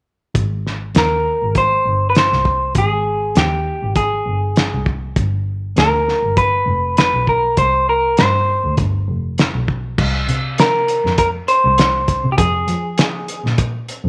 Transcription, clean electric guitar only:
0.98 A#4
1.58 C5
2.10 B4
2.18 C5
2.78 G#4
3.37 G4
3.96 G#4
5.79 A#4
6.38 B4
6.98 B4
7.29 A#4
7.58 C5
7.89 A#4
8.19 C5
10.60 A#4
11.19 A#4
11.48 C5
12.32 G4
12.38 G#4

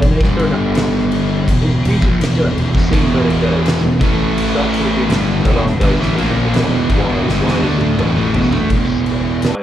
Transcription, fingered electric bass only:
Already playing: E1
0.20 G1
1.47 E1
1.85 E1
2.02 A#1
2.22 E1
2.57 E1
2.75 E1
2.93 E1
3.82 E1
4.01 A1
5.09 G1
5.45 E1
5.62 E1
5.82 G1
6.00 A1
6.18 A#1
6.53 E1
6.90 G1
7.08 E1
7.27 G1
7.45 E1
7.62 D2
7.98 E1
8.17 A1
8.35 E1
8.52 D2
8.70 E1

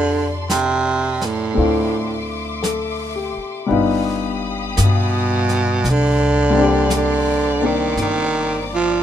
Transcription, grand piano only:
Already playing: F3 C4 D4 F4 G4 A4 A#4
1.54 A3 C4 D4 E4
1.59 F4
2.63 A4
3.15 G4
3.66 G3 B3 D4 D#4
3.71 F4
6.50 G3 A#3
6.56 C4 D4
6.61 G4
7.60 A#3 C4 D4

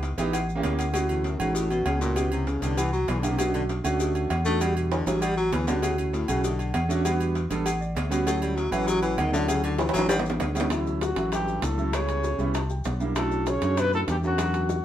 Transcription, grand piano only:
0.18 B3 D#4 E4 G4
0.55 A#3 C#4 E4 G4
0.93 A3 C#4 E4 F#4
1.38 A3 C#4 E4 F#4
2.00 A3 C#4 E4 F#4
2.15 B3 C#4 E4 G4
2.61 B3 C#4 E4 G4
3.22 A#3 D4 E4 G4
3.38 A3 C#4 D4 F#4
3.84 A3 C#4 D4 F#4
4.44 A3 C#4 D4 F#4
4.60 G3 A3 D4 F#4
5.06 G3 A3 D4 G4
5.67 G3 B3 C#4 F#4
5.82 A3 C#4 E4 F#4
6.29 A3 C#4 E4 F#4
6.89 A3 C#4 D4 F#4
7.05 G3 B3 D4 F#4
7.50 G3 B3 D4 A4
7.81 D5
7.95 E5
8.10 G3 B3 C#4 F#4 F#5
8.25 F#3 A3 C#4 E4
8.71 F#3 A3 C#4 E4
9.32 F#3 A3 C#4 E4
9.47 F#3 A3 C#4 E4
9.94 F#3 A3 C#4 E4
10.54 G3 B3 C#4 E4
10.70 F#3 A3 C#4 E4
11.16 F#3 A3 C#4 E4
11.77 F#3 A3 C#4 E4
11.92 G3 B3 C#4 E4
12.38 G3 B3 C#4 E4 B5
12.54 A5
12.70 G5
12.86 F#5
13.00 G3 A#3 D4 E4 E5
13.15 A3 C#4 D4 F#4
13.62 A3 C#4 D4 F#4
14.22 A3 C#4 D4 F#4
14.37 F#3 A3 D4 F#4

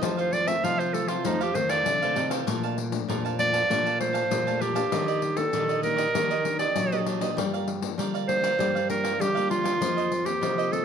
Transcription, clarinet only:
0.19 C5
0.33 D5
0.47 E5
0.64 F5
0.79 C5
0.93 A4
1.09 F4
1.26 D#4
1.42 G4
1.55 C5
1.70 D5
3.39 D5
4.00 C5
4.62 G4
5.37 A4
5.83 A#4
6.59 D5
8.28 C5
8.90 A#4
9.21 G4
9.50 F4
10.26 G4
10.72 A4

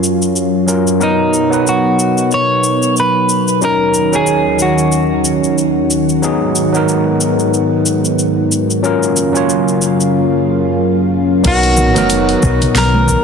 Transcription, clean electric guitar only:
1.03 D#4
1.69 F#4
2.34 C#5
3.00 B4
3.65 A#4
4.16 G#4
4.62 F#4
11.47 F#4
12.78 A#4

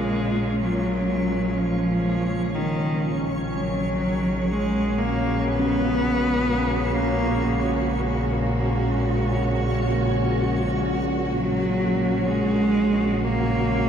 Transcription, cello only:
Already playing: G#3
0.62 F#3
1.58 F3
2.55 D#3
3.52 F#3
4.52 G#3
4.99 A#3
5.48 B3
6.94 A#3
11.34 F#3
12.27 G#3
13.23 A#3

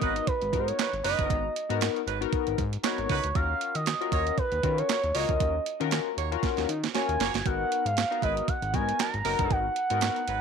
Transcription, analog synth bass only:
0.02 G#1
0.42 G#1
0.53 G#2
0.93 G#1
1.05 F#1
1.19 G1
1.30 G#1
1.70 G#2
2.07 G#1
2.47 G#1
2.58 G#2
2.98 G#1
3.10 C#2
3.24 D2
3.35 D#2
3.75 D#3
4.12 D#2
4.52 D#2
4.64 D#3
5.04 D#2
5.15 C#2
5.29 D2
5.40 D#2
5.81 D#3
6.17 D#2
6.58 D#2
6.69 D#3
7.09 D#2
7.20 F#1
7.34 G1
7.46 G#1
7.85 G#2
8.23 G#1
8.62 G#1
8.74 G#2
9.14 G#1
9.25 F#1
9.39 G1
9.51 G#1
9.91 G#2
10.28 G#1

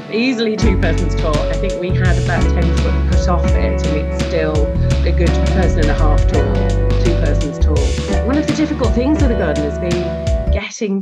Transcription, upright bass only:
0.62 F#1
1.89 E1
2.41 C#2
4.75 E1
4.91 C#2
5.63 E1
5.98 F#1
6.34 G1
7.61 D2
8.12 D2
10.47 D2

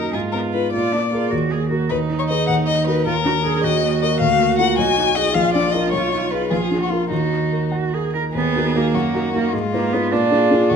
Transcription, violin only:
Already playing: A#4
0.13 G#4
0.32 A#4
0.53 B4
0.73 D5
1.89 B4
2.19 C#5
2.29 D#5
2.47 F#5
2.67 D#5
2.87 B4
3.06 A#4
3.63 D#5
4.02 D#5
4.20 F5
4.58 F#5
4.78 G#5
5.15 D#5
5.34 F5
5.54 D5
5.72 D#5
5.91 C#5
6.31 B4
6.51 G#4
6.82 F#4
6.90 F4
7.10 D#4
8.34 G#4
8.94 F#4
9.53 F4
10.12 F4
10.69 F#4

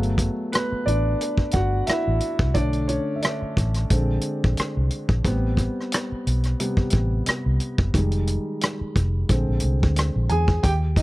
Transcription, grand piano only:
Already playing: F#3 A3 B3
0.52 B3 B4
0.86 D4 D5
1.53 F#4 F#5
1.87 E4 E5
2.54 D3 A3 D4 C#5 D5
2.88 C#4 C#5
3.16 E5
3.23 D4 D5
3.90 D3 G#3 C4
5.24 G3 B3 C4
6.60 C3 G3 B3
7.94 D#3 G3 G#3
9.29 D3 G#3 C4
10.30 G#4 G#5
10.63 G4 G5
10.97 D#5

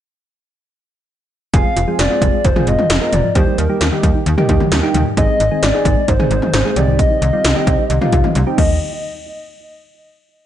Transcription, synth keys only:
1.54 G#3 C4 F4 G#4
1.88 G#3 C4 F4 G#4
2.10 G#3 C4 F4 G#4
2.56 G#3 C4 F4 G#4
3.01 G#3 C4 F4 A#4
3.35 G3 A#3 D#4 G4
3.69 G3 A#3 D#4 G4
3.92 G3 A#3 D#4 G4
4.38 G3 A#3 D#4 G4
4.83 G3 A#3 D#4 G4
5.17 G#3 C4 D#4 G#4
5.51 G#3 C4 D#4 G#4
5.74 G#3 C4 D#4 G#4
6.19 G#3 C4 D#4 G#4
6.65 G#3 C4 D#4 G#4
6.76 G3 C4 D#4 G4
7.33 G3 C4 D#4 F4
7.56 G3 C4 D#4 G4
8.01 G3 C4 D#4 F4
8.47 G3 C4 D#4 G4

